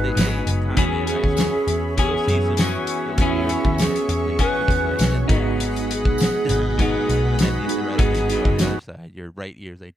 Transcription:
Already playing: G#1 G#2 F#3 B3 D#4 F#4 G#4 B4 D#5 F#5 B5
0.15 G#1 G#2 F#3 B3 D#4, snare, closed hi-hat, tambourine
0.47 F#1, closed hi-hat
0.75 E2 E3 B3 C#4 F#4 G#4 C#5 E5, kick, closed hi-hat
0.80 G#4
1.07 B3 C#4 G#4, closed hi-hat
1.23 D#2, kick
1.37 snare, closed hi-hat, tambourine
1.67 E2, closed hi-hat
1.97 E3 B3 C#4 G#4, kick, closed hi-hat
2.28 F#2, closed hi-hat
2.57 E3 B3 C#4 G#4, snare, closed hi-hat, tambourine
2.61 F#4
2.87 closed hi-hat
3.16 E2 B3 C#4 F#4 C#6, kick, closed hi-hat
3.21 B3 C#4 E4 G#4
3.49 closed hi-hat
3.64 D#2, kick
3.78 G#4, snare, closed hi-hat, tambourine
3.96 closed hi-hat
4.09 E2, closed hi-hat
4.39 E3 B3 C#4 G#4 B4, kick, closed hi-hat
4.68 E2 B3 C#4 F#4 G#4, kick, closed hi-hat
4.99 B1, snare, closed hi-hat, tambourine
5.26 G#1 B3 D#4 F#4 D#5 F#5 B5, kick, closed hi-hat
5.30 G#2 F#3 G#4
5.60 closed hi-hat
5.76 closed hi-hat
5.91 G#4, closed hi-hat
6.05 B1, kick
6.18 snare, closed hi-hat, tambourine
6.49 G#1, closed hi-hat
6.78 G#2 F#3 B3 D#4 G#4, kick, closed hi-hat
7.09 B1, closed hi-hat
7.39 F#4, snare, closed hi-hat, tambourine
7.67 B3 D#4 F#4, closed hi-hat
7.71 G#4
7.95 G#1 G#2 F#3 B3 A4, kick, closed hi-hat
8.00 D#4 G#4
8.14 snare, closed hi-hat
8.30 F#3 B3 D#4, closed hi-hat
8.45 F#1, kick
8.59 F#4, snare, closed hi-hat, tambourine

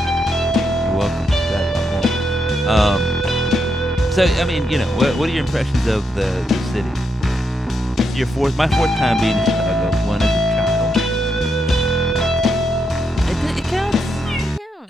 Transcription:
Already playing: E1
0.07 G5
0.26 E1, open hi-hat
0.32 E5
0.54 E1, snare, open hi-hat
1.01 E1, open hi-hat
1.28 E1, kick, open hi-hat
1.32 D5
1.75 E1, open hi-hat
2.03 E1 B4, snare, open hi-hat
2.49 D2, open hi-hat
2.77 E1 B4, kick, open hi-hat
3.23 E1, open hi-hat
3.28 B4
3.51 E1, snare, open hi-hat
3.98 E1, kick, open hi-hat
4.26 E1, kick, open hi-hat
4.72 E1, open hi-hat
5.00 E1, snare, open hi-hat
5.47 C#2, open hi-hat
5.74 B1, kick, open hi-hat
6.21 B1, open hi-hat
6.48 B1, snare, open hi-hat
6.95 B1, open hi-hat
7.23 B1, kick, open hi-hat
7.69 B1, open hi-hat
7.97 B1, snare, open hi-hat
8.43 B1, open hi-hat
8.72 A1 G5, kick, open hi-hat
8.97 G5
9.18 A1, open hi-hat
9.22 E5
9.46 A1, snare, open hi-hat
9.92 A1, kick, open hi-hat
10.20 A1 E5, kick, open hi-hat
10.67 A1, open hi-hat
10.94 A1 B4, snare, open hi-hat
11.41 D#2, open hi-hat
11.69 E1 B4, kick, open hi-hat
12.15 E1, open hi-hat
12.21 E5
12.43 E1, snare, open hi-hat
12.90 E1, open hi-hat
13.18 E1, kick, open hi-hat
13.64 E1, open hi-hat
13.92 E1, snare, open hi-hat
14.38 D2, open hi-hat

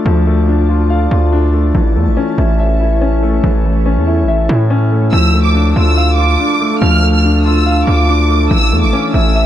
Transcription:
Already playing: F3 A3 D4 F4 A4 D5 F5 A5
0.06 D2 F3
0.27 A3
0.48 D4
0.69 F4
0.90 F5
1.11 D2 F4
1.32 D4
1.53 A3
1.75 A1 E3 E4 A4 C#5
1.96 E2 A3
2.07 A1
2.17 C#4
2.38 A1 E4
2.59 E5
2.80 E4
3.01 C#4
3.23 A3
3.44 A1 E3
3.65 A3
3.86 C#4
3.97 E2
4.07 E4
4.23 A1
4.28 E5
4.49 A2 E4
4.70 C#4
4.92 A3
5.13 D2 F3 D4 A4 F5 A5 E6
5.34 A3
5.45 D6
5.55 D4
5.76 D2 F4 E6
5.97 F5
6.18 F4 D6
6.39 D4
6.61 A3
6.82 D2 F3 F6
7.03 A3
7.14 F6
7.24 D4
7.45 F4 E6
7.66 F5
7.87 D2 F4 D6
8.08 D4
8.29 A3
8.51 A1 E3 C#4 E5 E6
8.72 E2 A3
8.83 A1 D6
8.93 C#4
9.14 A1 E4 E6
9.35 E5

